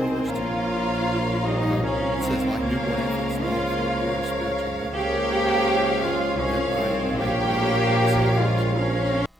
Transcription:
Already playing: tuba C2, double bass section C2, french horn section D#3, bassoon D#3, cello section C4, cor anglais C4, viola section G#4 C5, violin section C5, clarinet C5, flute G#5
0.27 tuba A#1, double bass section A#1, bassoon F3, french horn section A#3, cor anglais F4, cello section F4, viola section A#4 C#5, clarinet C#5, violin section F5, flute A#5
1.44 french horn section G3, cor anglais D#4, cello section D#4, violin section D#5
1.82 tuba C2, double bass section C2, french horn section F3, bassoon F3, cor anglais C#4, cello section C#4, viola section A#4 C#5, clarinet C#5, violin section C#5 F5, flute A#5
2.20 french horn section D#3, cor anglais C4, cello section C4, violin section C5
2.59 double bass section C#2, tuba C#2, french horn section C#3, bassoon F3, cor anglais A#3, cello section A#3, violin section A#4 F5, viola section A#4 C#5, clarinet C#5, flute F5
3.40 bassoon F3, french horn section A#3, cor anglais F4, cello section F4, viola section A#4 C#5, clarinet C#5, violin section F5, flute F5
4.92 double bass section C#2, tuba C#2, bassoon F3, french horn section A#3, cor anglais G4, cello section G4, viola section G#4 C#5, clarinet C#5, violin section F5 G5, flute F5
6.03 french horn section G#3, cor anglais F4, cello section F4, violin section F5
6.37 double bass section C2, tuba C2, bassoon F3, french horn section F3, cello section C#4, cor anglais C#4, viola section G#4 C#5, clarinet C#5, violin section C#5 F5, flute F5
6.76 french horn section D#3, cor anglais C4, cello section C4, violin section C5
7.16 tuba A#1, double bass section A#1, bassoon F3, french horn section A#3, cor anglais G4, cello section G4, viola section A#4 C#5, clarinet C#5, flute F5, violin section F5 G5
8.35 french horn section G#3, cello section F4, cor anglais F4, violin section F5
8.74 french horn section F3, bassoon F3, cello section C#4, cor anglais C#4, viola section A#4 C#5, violin section C#5 F5, clarinet C#5, flute F5

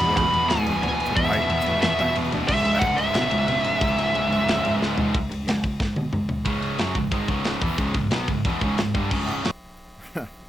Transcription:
Already playing: lead electric guitar B5
0.00 cello E2, ride
0.06 distorted electric guitar E2 B2
0.13 distorted electric guitar E2 B2, cello E2, lead electric guitar B5, kick
0.17 distorted electric guitar E2, ride
0.22 distorted electric guitar B2
0.29 distorted electric guitar E2 B2
0.33 cello E2, distorted electric guitar E2, ride
0.38 distorted electric guitar B2
0.43 distorted electric guitar E2 B2
0.49 cello D2, distorted electric guitar E2 B2, lead electric guitar G#5, snare, ride
0.59 distorted electric guitar E2 B2
0.66 cello E2, distorted electric guitar E2 B2, ride
0.75 distorted electric guitar E2 B2
0.82 cello D2, distorted electric guitar E2 B2, lead electric guitar G#5, ride
0.91 distorted electric guitar E2 B2
0.98 distorted electric guitar E2 B2, ride
1.05 distorted electric guitar E2 B2
1.15 distorted electric guitar E2 B2, cello E2, lead electric guitar E5, kick, ride
1.22 distorted electric guitar E2 B2
1.30 distorted electric guitar E2 B2, cello E2, ride
1.37 distorted electric guitar E2 B2
1.46 distorted electric guitar E2 B2, cello E2, ride
1.53 distorted electric guitar E2 B2
1.60 distorted electric guitar E2 B2
1.66 cello E2, distorted electric guitar E2 B2, ride
1.77 distorted electric guitar E2 B2
1.82 cello E2, lead electric guitar E5, snare, ride
1.86 distorted electric guitar E2 B2
1.93 distorted electric guitar E2 B2
1.99 distorted electric guitar E2 B2, cello B2, ride
2.09 distorted electric guitar E2 B2
2.15 distorted electric guitar E2 B2, cello E2, ride
2.25 distorted electric guitar E2 B2
2.32 cello D2, distorted electric guitar E2 B2, ride
2.40 distorted electric guitar E2 B2
2.47 distorted electric guitar C#2 G#2, cello C#2, lead electric guitar E5, kick, crash
2.54 distorted electric guitar C#2 G#2
2.62 distorted electric guitar C#2 G#2, cello C#2, ride
2.71 distorted electric guitar C#2 G#2
2.79 distorted electric guitar C#2 G#2, cello C#2, lead electric guitar F#5, kick, ride
2.87 distorted electric guitar C#2 G#2
2.93 distorted electric guitar C#2 G#2, lead electric guitar E5
2.97 cello C#2, distorted electric guitar C#2, ride
3.03 distorted electric guitar G#2
3.10 distorted electric guitar C#2 G#2
3.14 distorted electric guitar C#2 G#2, cello B2, snare, ride
3.25 distorted electric guitar C#2 G#2
3.31 cello C#2, distorted electric guitar C#2 G#2, ride
3.40 distorted electric guitar C#2 G#2
3.47 distorted electric guitar C#2 G#2, cello B2, ride
3.55 distorted electric guitar C#2 G#2
3.64 distorted electric guitar C#2 G#2, ride
3.72 distorted electric guitar C#2 G#2
3.80 distorted electric guitar C#2 G#2, cello C#2, kick, ride
3.88 distorted electric guitar C#2 G#2
3.96 distorted electric guitar C#2 G#2, cello C#2, ride
4.04 distorted electric guitar C#2 G#2
4.11 distorted electric guitar C#2 G#2, cello C#2, ride
4.19 distorted electric guitar C#2 G#2
4.28 distorted electric guitar C#2 G#2, cello C#2
4.32 distorted electric guitar C#2, ride
4.37 distorted electric guitar G#2
4.42 distorted electric guitar C#2 G#2
4.48 cello C#2, distorted electric guitar C#2 G#2, snare, ride
4.58 distorted electric guitar C#2 G#2
4.65 distorted electric guitar C#2 G#2, cello G#2, ride
4.74 distorted electric guitar C#2 G#2
4.81 distorted electric guitar C#2 G#2, cello C#2, snare
4.89 distorted electric guitar C#2 G#2
4.97 distorted electric guitar C#2 G#2, cello C#2, floor tom
5.05 distorted electric guitar C#2 G#2
5.14 cello C#2, kick, ride
5.30 cello C#2, ride
5.48 cello C#2, snare, ride
5.64 cello C#2, kick, ride
5.80 cello G#2, kick, snare
5.96 cello B2, high tom
6.13 cello C#2, mid tom
6.29 cello C#2, floor tom
6.45 distorted electric guitar C#2 G#2 C#3, cello C#2, kick, ride
6.62 ride
6.79 cello F#2, distorted electric guitar F#2 C#3 F#3, snare, ride
6.95 distorted electric guitar C#2 G#2, cello C#2, kick, ride
7.11 distorted electric guitar G#2 D#3 G#3, cello G#2, kick, ride
7.28 distorted electric guitar C#2 G#2 C#3, cello C#2, kick, ride
7.44 snare, ride
7.61 distorted electric guitar E2 B2 E3, cello E2, kick, ride
7.78 distorted electric guitar C#2 G#2 C#3, cello C#2, kick, ride
7.94 cello C#2, distorted electric guitar C#2 G#2, kick, ride
8.11 cello B2, distorted electric guitar B2 F#3 B3, snare, ride
8.28 cello C#2, distorted electric guitar C#2 G#2, kick, ride
8.45 cello E2, distorted electric guitar E2 B2 E3, kick, ride
8.61 cello C#2, distorted electric guitar C#2 G#2 C#3, kick, ride
8.78 distorted electric guitar C#2 G#2, cello C#2, snare, ride
8.94 distorted electric guitar G2 D3 G3, cello G2, kick, ride
9.10 distorted electric guitar C#2 G#2 C#3, cello C#2, kick, crash
9.28 ride
9.43 distorted electric guitar F#2 C#3 F#3, cello F#2, snare, ride

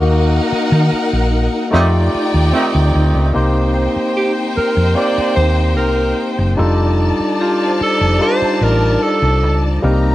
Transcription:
Already playing: fingered electric bass D#2, tine electric piano A#3 D#4 F#4 D#5, string section D#4 A#4 F#5
0.52 muted fingered electric bass stroke
0.72 fingered electric bass D#3
0.92 muted fingered electric bass stroke
1.13 fingered electric bass A#1
1.71 fingered electric bass F2, horn section D#3 A3 C4 D#4, tine electric piano A3 D#4 F4 G4 C#5, string section D#4 D5 G5
1.81 tine electric piano D5
2.15 muted fingered electric bass stroke
2.34 fingered electric bass D#2
2.53 horn section D#3 A3 C4 D#4
2.75 fingered electric bass D2
2.95 fingered electric bass D2
3.15 fingered electric bass C#2
3.33 fingered electric bass C2, tine electric piano A#3 C4 D#4 G4 C5, string section D#4 C5 G5
3.74 vibraphone C5
3.96 muted fingered electric bass stroke
4.17 alto saxophone G4
4.57 alto saxophone A#4, muted fingered electric bass stroke
4.77 fingered electric bass F2
4.95 tine electric piano A#3 C4 D#4 G4 C5, alto saxophone D5
5.18 muted fingered electric bass stroke
5.36 fingered electric bass D#2, alto saxophone C5
5.77 fingered electric bass C2, alto saxophone A#4
6.39 fingered electric bass F#1
6.57 fingered electric bass F1, tine electric piano G3 D4 D#4 F4 A4, string section D#4 D5 A5
7.20 muted fingered electric bass stroke
7.40 alto saxophone F4, vibraphone G4
7.66 vibraphone C5
7.81 alto saxophone A4, muted fingered electric bass stroke
7.93 vibraphone D5
8.01 fingered electric bass F1
8.18 tine electric piano G3 D4 D#4 F4 A5, alto saxophone C5
8.42 muted fingered electric bass stroke
8.61 fingered electric bass A1, alto saxophone A#4
9.02 alto saxophone A4
9.22 fingered electric bass C2
9.43 fingered electric bass C#2
9.82 fingered electric bass C2, tine electric piano G3 A#3 C4 D#4 A#4, string section D#4 G4 A#5

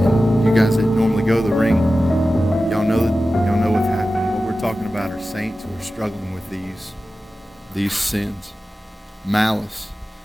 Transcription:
0.05 grand piano A1, tine electric piano C#3 A3 B3 G#4 A4
0.46 tine electric piano A3 A4
1.52 tine electric piano C#4 C#5
1.69 grand piano E1, tine electric piano E3 F#3 G#3
2.10 tine electric piano D#4 D#5
2.35 grand piano F#1
2.52 tine electric piano E4 E5
2.94 grand piano E1
3.34 grand piano F#1, tine electric piano F#3 G#3 A#3 F4 F5
3.75 tine electric piano F#4 F#5
4.15 tine electric piano F#4 F#5
4.57 tine electric piano F#3 G#3 A#3
4.98 tine electric piano C#4 C#5
5.64 grand piano F#1
5.80 tine electric piano C#4 C#5
6.22 grand piano F#1
6.62 grand piano A1, tine electric piano C#3 A3 B3 G#4 A4
7.03 tine electric piano A3 A4
7.27 tine electric piano C#4 C#5
7.45 tine electric piano B3 B4
8.27 grand piano F#1, tine electric piano F3 G#3 A#3 A#4
8.92 grand piano G#1
9.51 grand piano F1

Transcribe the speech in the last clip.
and you guys that normally go to the ring, y'all know y'all know what's happening. What we're talking about are saints who are struggling with these these sins, malice.